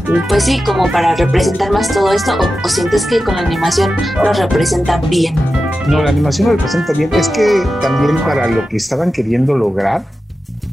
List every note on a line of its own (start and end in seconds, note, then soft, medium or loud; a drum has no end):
0.00 0.29 G2 medium
0.05 0.15 D4 medium
0.05 low conga medium
0.05 maracas medium
0.13 0.25 B3 medium
0.13 0.26 D4 medium
0.13 0.23 G4 medium
0.13 0.26 G4 medium
0.13 closed hi-hat medium
0.13 maracas soft
0.23 0.31 B4 medium
0.31 0.81 C2 medium
0.31 0.42 G3 medium
0.31 0.42 B3 medium
0.31 0.43 E4 medium
0.31 0.44 G4 medium
0.31 0.40 C5 loud
0.31 kick medium
0.31 closed hi-hat medium
0.31 high conga medium
0.31 low conga medium
0.31 maracas medium
0.41 0.49 B4 medium
0.49 0.58 E4 loud
0.49 closed hi-hat soft
0.57 0.67 G#4 medium
0.57 low conga medium
0.66 0.78 G3 medium
0.66 0.78 B3 medium
0.66 0.79 E4 medium
0.66 0.76 G4 medium
0.66 0.79 G4 medium
0.66 closed hi-hat soft
0.66 maracas loud
0.75 0.84 F4 medium
0.75 high conga medium
0.83 1.01 G2 medium
0.83 0.93 A4 medium
0.83 snare medium
0.83 closed hi-hat medium
0.83 low conga medium
0.93 1.01 C5 loud
0.93 maracas medium
1.02 1.68 B4 medium
1.02 closed hi-hat soft
1.10 low conga medium
1.10 maracas soft
1.18 1.36 C3 medium
1.18 1.30 G3 medium
1.18 1.31 G4 medium
1.18 kick medium
1.18 closed hi-hat medium
1.18 high conga medium
1.18 maracas soft
1.28 low conga soft
1.28 maracas medium
1.36 1.69 F2 medium
1.36 1.47 E3 medium
1.36 1.48 C4 medium
1.36 1.48 E4 medium
1.36 1.48 A4 medium
1.36 kick medium
1.36 closed hi-hat medium
1.36 low conga medium
1.54 closed hi-hat soft
1.54 maracas medium
1.63 high conga medium
1.63 low conga medium
1.63 maracas soft
1.71 1.88 F2 medium
1.71 1.82 E3 medium
1.71 1.83 C4 medium
1.71 1.83 E4 medium
1.71 1.84 A4 medium
1.71 closed hi-hat soft
1.80 1.88 B4 medium
1.89 2.38 F2 medium
1.89 1.97 C5 loud
1.89 snare medium
1.89 closed hi-hat medium
1.89 low conga medium
1.89 maracas medium
2.06 2.15 E5 medium
2.06 closed hi-hat soft
2.06 high conga medium
2.15 2.24 G4 medium
2.15 low conga medium
2.15 maracas medium
2.23 2.35 E3 medium
2.23 2.35 C4 medium
2.23 2.36 E4 medium
2.23 2.32 C5 loud
2.23 closed hi-hat soft
2.27 2.36 A4 medium
2.33 2.40 E5 medium
2.40 2.90 G2 medium
2.40 2.52 G3 medium
2.40 2.53 B3 medium
2.40 2.53 D4 medium
2.40 2.54 G4 medium
2.40 2.50 D5 medium
2.40 kick medium
2.40 closed hi-hat medium
2.40 high conga medium
2.40 low conga medium
2.40 maracas medium
2.50 2.58 C5 medium
2.58 2.67 B4 medium
2.58 closed hi-hat soft
2.67 2.76 A4 medium
2.67 low conga medium
2.76 2.87 G3 medium
2.76 2.87 B3 medium
2.76 2.88 D4 medium
2.76 2.88 G4 medium
2.76 2.85 B4 loud
2.76 closed hi-hat soft
2.76 maracas medium
2.85 2.94 A4 medium
2.85 high conga medium
2.94 3.10 D2 medium
2.94 snare medium
2.94 closed hi-hat medium
2.94 low conga medium
3.02 3.11 A4 medium
3.02 maracas medium
3.12 3.20 B4 medium
3.12 closed hi-hat soft
3.20 3.28 A4 medium
3.20 low conga medium
3.20 maracas soft
3.28 3.44 G3 medium
3.28 3.39 G3 medium
3.28 3.39 B3 medium
3.28 3.40 G4 medium
3.28 3.37 B4 loud
3.28 muted steel-string acoustic guitar stroke medium
3.28 closed hi-hat medium
3.28 high conga loud
3.28 maracas soft
3.37 3.46 C5 loud
3.37 maracas medium
3.46 3.80 D2 medium
3.46 3.55 B4 medium
3.46 kick medium
3.46 closed hi-hat medium
3.46 low conga loud
3.55 3.64 A4 medium
3.63 3.71 G4 medium
3.63 closed hi-hat medium
3.63 maracas medium
3.72 3.80 F4 medium
3.72 low conga medium
3.80 3.97 G2 medium
3.80 3.91 G3 medium
3.80 3.92 B3 medium
3.80 3.92 D4 medium
3.80 3.89 G4 medium
3.80 closed hi-hat soft
3.84 3.93 G4 medium
3.90 3.98 A4 medium
3.97 4.46 G2 medium
3.97 4.07 B4 loud
3.97 snare medium
3.97 closed hi-hat medium
3.97 low conga loud
3.97 maracas medium
4.07 4.15 C5 loud
4.15 4.24 B4 medium
4.15 kick medium
4.15 closed hi-hat medium
4.15 high conga loud
4.24 4.29 G4 medium
4.24 low conga medium
4.24 maracas medium
4.32 4.43 G3 medium
4.32 4.44 B3 medium
4.32 4.44 D4 medium
4.32 4.45 G4 medium
4.32 closed hi-hat medium
4.32 maracas soft
4.50 4.99 C2 medium
4.50 4.61 G3 medium
4.50 4.61 B3 medium
4.50 4.62 G4 medium
4.50 4.68 C5 medium
4.50 muted steel-string acoustic guitar stroke medium
4.50 kick medium
4.50 closed hi-hat medium
4.50 high conga loud
4.50 low conga loud
4.50 maracas medium
4.59 maracas soft
4.68 closed hi-hat soft
4.68 low conga soft
4.77 low conga medium
4.77 maracas soft
4.84 4.95 G3 medium
4.84 4.96 B3 medium
4.84 4.96 E4 medium
4.84 4.97 G4 medium
4.84 4.96 B4 medium
4.84 snare soft
4.84 closed hi-hat soft
4.84 low conga soft
4.84 maracas medium
4.95 high conga medium
5.03 5.19 G2 medium
5.03 snare medium
5.03 closed hi-hat medium
5.03 low conga medium
5.12 maracas medium
5.20 closed hi-hat soft
5.29 low conga medium
5.37 5.53 C3 medium
5.37 5.48 G3 medium
5.37 5.49 B3 medium
5.37 5.49 E4 medium
5.37 5.49 G4 medium
5.37 kick medium
5.37 closed hi-hat medium
5.37 high conga loud
5.46 low conga soft
5.46 maracas medium
5.54 5.87 F2 medium
5.54 5.66 F3 medium
5.54 5.66 C4 medium
5.54 5.67 E4 medium
5.54 5.63 E5 medium
5.54 muted steel-string acoustic guitar stroke medium
5.54 kick medium
5.54 closed hi-hat medium
5.54 low conga loud
5.63 5.72 G4 medium
5.63 low conga soft
5.72 5.81 C5 medium
5.72 closed hi-hat soft
5.72 maracas medium
5.80 5.88 E5 medium
5.80 high conga medium
5.80 low conga medium
5.89 6.06 F2 medium
5.89 6.00 F3 medium
5.89 6.01 C4 medium
5.89 6.01 E4 medium
5.89 5.98 F5 loud
5.89 closed hi-hat soft
5.89 maracas soft
5.93 6.02 A4 medium
5.97 6.03 A4 medium
5.97 low conga soft
5.97 maracas soft
6.06 6.55 F2 medium
6.06 snare medium
6.06 closed hi-hat medium
6.06 low conga medium
6.06 maracas medium
6.15 low conga soft
6.24 closed hi-hat medium
6.24 high conga medium
6.33 low conga medium
6.33 maracas medium
6.41 6.52 F3 medium
6.41 6.53 C4 medium
6.41 6.54 A4 medium
6.41 muted steel-string acoustic guitar stroke medium
6.41 closed hi-hat medium
6.51 maracas soft
6.58 6.75 G2 medium
6.58 6.69 G3 medium
6.58 6.70 B3 medium
6.58 6.70 D4 medium
6.58 6.92 F4 medium
6.58 6.71 G4 medium
6.58 kick medium
6.58 closed hi-hat medium
6.58 high conga medium
6.58 maracas medium
6.68 low conga soft
6.77 closed hi-hat soft
6.77 low conga medium
6.94 7.04 G3 medium
6.94 7.05 B3 medium
6.94 7.06 D4 medium
6.94 7.06 G4 medium
6.94 closed hi-hat soft
6.94 maracas medium
7.11 7.28 G2 medium
7.11 7.30 B3 medium
7.11 7.31 E4 loud
7.11 7.45 G4 medium
7.11 snare medium
7.11 closed hi-hat medium
7.11 high conga medium
7.11 maracas soft
7.21 low conga medium
7.30 7.50 B3 medium
7.30 7.48 D4 medium
7.30 closed hi-hat soft
7.39 low conga soft
7.46 7.57 G3 medium
7.46 7.64 G3 medium
7.46 7.57 B3 medium
7.46 7.64 B3 medium
7.46 7.58 D4 medium
7.46 7.58 G4 medium
7.46 7.80 B4 medium
7.46 closed hi-hat soft
7.55 maracas medium
7.64 7.80 G2 medium
7.64 8.30 G3 medium
7.64 8.30 B3 medium
7.64 kick medium
7.64 closed hi-hat medium
7.64 high conga medium
7.64 low conga medium
7.81 8.15 D5 medium
7.81 closed hi-hat soft
7.81 maracas medium
7.97 8.09 G3 medium
7.97 8.09 B3 medium
7.97 8.10 D4 medium
7.97 8.10 G4 medium
7.97 closed hi-hat soft
7.97 low conga medium
8.09 maracas soft
8.16 8.48 G2 medium
8.16 8.33 B4 medium
8.16 snare medium
8.16 closed hi-hat medium
8.16 high conga medium
8.16 maracas medium
8.33 8.50 G4 medium
8.33 closed hi-hat soft
8.33 maracas soft
8.43 low conga medium
8.43 maracas medium
8.50 8.67 G2 medium
8.50 8.61 G3 medium
8.50 8.62 B3 medium
8.50 8.62 D4 medium
8.50 8.69 F4 medium
8.50 8.63 G4 medium
8.50 closed hi-hat soft
8.50 low conga soft
8.50 maracas soft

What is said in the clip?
pues sí, como para representar más todo esto, o, sientes que con la animación lo representa bien? No, la animación lo representa bien. Es que también para lo que estaban queriendo lograr,